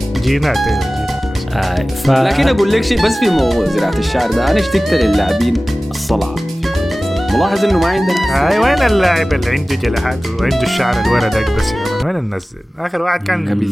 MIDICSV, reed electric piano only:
0, 0, Header, 1, 2, 480
1, 0, Start_track
1, 0, Tempo, 539084
1, 724, Time_signature, 4, 2, 24, 8
1, 10707, End_track
2, 0, Start_track
2, 0, Title_t, "Reed electric piano"
2, 0, Program_c, 0, 4
2, 0, Note_on_c, 0, 56, 82
2, 6, Note_on_c, 0, 61, 68
2, 10, Note_on_c, 0, 63, 71
2, 13, Note_on_c, 0, 66, 74
2, 22, Note_on_c, 0, 71, 90
2, 309, Note_off_c, 0, 56, 0
2, 312, Note_off_c, 0, 61, 0
2, 314, Note_off_c, 0, 63, 0
2, 315, Note_off_c, 0, 66, 0
2, 320, Note_off_c, 0, 71, 0
2, 488, Note_on_c, 0, 61, 68
2, 489, Note_on_c, 0, 56, 74
2, 493, Note_on_c, 0, 63, 68
2, 502, Note_on_c, 0, 66, 64
2, 507, Note_on_c, 0, 71, 84
2, 873, Note_off_c, 0, 56, 0
2, 873, Note_off_c, 0, 61, 0
2, 875, Note_off_c, 0, 63, 0
2, 880, Note_off_c, 0, 66, 0
2, 882, Note_off_c, 0, 71, 0
2, 1087, Note_on_c, 0, 56, 69
2, 1094, Note_on_c, 0, 61, 59
2, 1095, Note_on_c, 0, 63, 59
2, 1097, Note_on_c, 0, 66, 63
2, 1103, Note_on_c, 0, 70, 78
2, 1387, Note_off_c, 0, 56, 0
2, 1390, Note_off_c, 0, 61, 0
2, 1391, Note_off_c, 0, 63, 0
2, 1392, Note_off_c, 0, 66, 0
2, 1395, Note_off_c, 0, 70, 0
2, 1452, Note_on_c, 0, 75, 67
2, 1569, Note_on_c, 0, 56, 83
2, 1580, Note_on_c, 0, 61, 78
2, 1581, Note_on_c, 0, 63, 73
2, 1587, Note_on_c, 0, 66, 77
2, 1590, Note_on_c, 0, 71, 90
2, 1672, Note_off_c, 0, 75, 0
2, 1698, Note_on_c, 0, 78, 81
2, 1939, Note_off_c, 0, 56, 0
2, 1944, Note_off_c, 0, 61, 0
2, 1945, Note_off_c, 0, 63, 0
2, 1948, Note_off_c, 0, 66, 0
2, 1949, Note_off_c, 0, 71, 0
2, 2139, Note_off_c, 0, 78, 0
2, 2155, Note_on_c, 0, 56, 90
2, 2162, Note_on_c, 0, 61, 91
2, 2165, Note_on_c, 0, 63, 85
2, 2170, Note_on_c, 0, 82, 72
2, 2173, Note_on_c, 0, 66, 92
2, 2175, Note_on_c, 0, 71, 107
2, 2292, Note_off_c, 0, 82, 0
2, 2297, Note_on_c, 0, 83, 76
2, 2401, Note_off_c, 0, 56, 0
2, 2404, Note_on_c, 0, 57, 94
2, 2405, Note_off_c, 0, 61, 0
2, 2406, Note_off_c, 0, 63, 0
2, 2410, Note_off_c, 0, 66, 0
2, 2410, Note_on_c, 0, 62, 92
2, 2411, Note_off_c, 0, 71, 0
2, 2415, Note_on_c, 0, 64, 84
2, 2422, Note_on_c, 0, 66, 86
2, 2426, Note_on_c, 0, 71, 107
2, 2622, Note_off_c, 0, 83, 0
2, 3083, Note_off_c, 0, 57, 0
2, 3086, Note_off_c, 0, 62, 0
2, 3089, Note_off_c, 0, 64, 0
2, 3093, Note_off_c, 0, 66, 0
2, 3094, Note_off_c, 0, 71, 0
2, 3258, Note_on_c, 0, 57, 76
2, 3263, Note_on_c, 0, 62, 71
2, 3267, Note_on_c, 0, 64, 70
2, 3272, Note_on_c, 0, 66, 69
2, 3275, Note_on_c, 0, 71, 79
2, 3624, Note_off_c, 0, 57, 0
2, 3627, Note_off_c, 0, 62, 0
2, 3629, Note_off_c, 0, 64, 0
2, 3631, Note_off_c, 0, 66, 0
2, 3633, Note_off_c, 0, 71, 0
2, 3848, Note_on_c, 0, 57, 64
2, 3850, Note_on_c, 0, 62, 59
2, 3851, Note_on_c, 0, 64, 64
2, 3859, Note_on_c, 0, 66, 60
2, 3860, Note_on_c, 0, 74, 78
2, 4155, Note_off_c, 0, 57, 0
2, 4156, Note_off_c, 0, 62, 0
2, 4156, Note_off_c, 0, 64, 0
2, 4161, Note_off_c, 0, 66, 0
2, 4161, Note_off_c, 0, 74, 0
2, 4326, Note_on_c, 0, 57, 69
2, 4331, Note_on_c, 0, 62, 66
2, 4333, Note_on_c, 0, 64, 69
2, 4340, Note_on_c, 0, 66, 69
2, 4341, Note_on_c, 0, 71, 81
2, 4714, Note_off_c, 0, 57, 0
2, 4716, Note_off_c, 0, 62, 0
2, 4717, Note_off_c, 0, 64, 0
2, 4721, Note_off_c, 0, 66, 0
2, 4721, Note_off_c, 0, 71, 0
2, 4945, Note_on_c, 0, 57, 81
2, 4946, Note_on_c, 0, 62, 74
2, 4953, Note_on_c, 0, 64, 78
2, 4959, Note_on_c, 0, 71, 83
2, 4960, Note_on_c, 0, 66, 73
2, 5238, Note_off_c, 0, 57, 0
2, 5238, Note_off_c, 0, 62, 0
2, 5242, Note_off_c, 0, 64, 0
2, 5244, Note_off_c, 0, 71, 0
2, 5245, Note_off_c, 0, 66, 0
2, 5422, Note_on_c, 0, 57, 84
2, 5424, Note_on_c, 0, 62, 73
2, 5428, Note_on_c, 0, 64, 74
2, 5435, Note_on_c, 0, 66, 75
2, 5442, Note_on_c, 0, 71, 93
2, 5786, Note_off_c, 0, 57, 0
2, 5788, Note_off_c, 0, 62, 0
2, 5790, Note_off_c, 0, 64, 0
2, 5793, Note_off_c, 0, 66, 0
2, 5797, Note_off_c, 0, 71, 0
2, 6001, Note_on_c, 0, 57, 80
2, 6006, Note_on_c, 0, 62, 70
2, 6014, Note_on_c, 0, 64, 75
2, 6018, Note_on_c, 0, 68, 86
2, 6019, Note_on_c, 0, 66, 70
2, 6245, Note_off_c, 0, 57, 0
2, 6248, Note_off_c, 0, 62, 0
2, 6251, Note_off_c, 0, 64, 0
2, 6253, Note_off_c, 0, 68, 0
2, 6254, Note_off_c, 0, 66, 0
2, 6255, Note_on_c, 0, 61, 66
2, 6256, Note_on_c, 0, 56, 76
2, 6261, Note_on_c, 0, 64, 69
2, 6267, Note_on_c, 0, 66, 76
2, 6272, Note_on_c, 0, 71, 83
2, 6929, Note_off_c, 0, 56, 0
2, 6929, Note_off_c, 0, 61, 0
2, 6932, Note_off_c, 0, 64, 0
2, 6934, Note_off_c, 0, 66, 0
2, 6937, Note_off_c, 0, 71, 0
2, 7091, Note_on_c, 0, 56, 72
2, 7093, Note_on_c, 0, 61, 65
2, 7104, Note_on_c, 0, 64, 67
2, 7105, Note_on_c, 0, 66, 67
2, 7112, Note_on_c, 0, 68, 79
2, 7460, Note_off_c, 0, 56, 0
2, 7462, Note_off_c, 0, 61, 0
2, 7467, Note_off_c, 0, 64, 0
2, 7467, Note_off_c, 0, 66, 0
2, 7471, Note_off_c, 0, 68, 0
2, 7674, Note_on_c, 0, 56, 71
2, 7678, Note_on_c, 0, 61, 65
2, 7685, Note_on_c, 0, 64, 62
2, 7689, Note_on_c, 0, 66, 63
2, 7693, Note_on_c, 0, 71, 72
2, 7988, Note_off_c, 0, 56, 0
2, 7989, Note_off_c, 0, 61, 0
2, 7993, Note_off_c, 0, 64, 0
2, 7995, Note_off_c, 0, 66, 0
2, 7997, Note_off_c, 0, 71, 0
2, 8149, Note_on_c, 0, 56, 75
2, 8151, Note_on_c, 0, 61, 70
2, 8157, Note_on_c, 0, 64, 70
2, 8161, Note_on_c, 0, 66, 71
2, 8166, Note_on_c, 0, 71, 82
2, 8544, Note_off_c, 0, 56, 0
2, 8545, Note_off_c, 0, 61, 0
2, 8548, Note_off_c, 0, 64, 0
2, 8550, Note_off_c, 0, 66, 0
2, 8553, Note_off_c, 0, 71, 0
2, 8758, Note_on_c, 0, 56, 81
2, 8764, Note_on_c, 0, 61, 82
2, 8771, Note_on_c, 0, 68, 90
2, 8772, Note_on_c, 0, 64, 79
2, 8773, Note_on_c, 0, 66, 79
2, 9062, Note_off_c, 0, 56, 0
2, 9065, Note_off_c, 0, 61, 0
2, 9069, Note_off_c, 0, 64, 0
2, 9069, Note_off_c, 0, 68, 0
2, 9070, Note_off_c, 0, 66, 0
2, 9244, Note_on_c, 0, 61, 65
2, 9246, Note_on_c, 0, 56, 73
2, 9253, Note_on_c, 0, 64, 68
2, 9256, Note_on_c, 0, 66, 63
2, 9260, Note_on_c, 0, 68, 85
2, 9616, Note_off_c, 0, 56, 0
2, 9616, Note_off_c, 0, 61, 0
2, 9620, Note_off_c, 0, 64, 0
2, 9622, Note_off_c, 0, 66, 0
2, 9624, Note_off_c, 0, 68, 0
2, 9828, Note_on_c, 0, 56, 88
2, 9833, Note_on_c, 0, 61, 79
2, 9837, Note_on_c, 0, 64, 76
2, 9840, Note_on_c, 0, 66, 73
2, 9847, Note_on_c, 0, 71, 91
2, 10143, Note_off_c, 0, 56, 0
2, 10146, Note_off_c, 0, 61, 0
2, 10147, Note_off_c, 0, 64, 0
2, 10149, Note_off_c, 0, 66, 0
2, 10152, Note_off_c, 0, 71, 0
2, 10314, Note_on_c, 0, 61, 73
2, 10315, Note_on_c, 0, 57, 87
2, 10317, Note_on_c, 0, 64, 78
2, 10321, Note_on_c, 0, 66, 75
2, 10323, Note_on_c, 0, 71, 101
2, 10705, Note_off_c, 0, 57, 0
2, 10705, Note_off_c, 0, 61, 0
2, 10706, Note_off_c, 0, 64, 0
2, 10707, Note_off_c, 0, 66, 0
2, 10707, Note_off_c, 0, 71, 0
2, 10707, End_track
0, 0, End_of_file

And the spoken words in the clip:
جينات أيوه جينات عشان. آه ف لكن أقول لك شيء بس في موضوع زراعة الشعر ده أنا اشتقت للاعبين الصلعه في كرة القدم. ملاحظ إنه ما عندنا حس آه وين اللاعب اللي عنده جلحات وعنده الشعر الوردك بس يا man؟ وين الناس آخر واحد كان.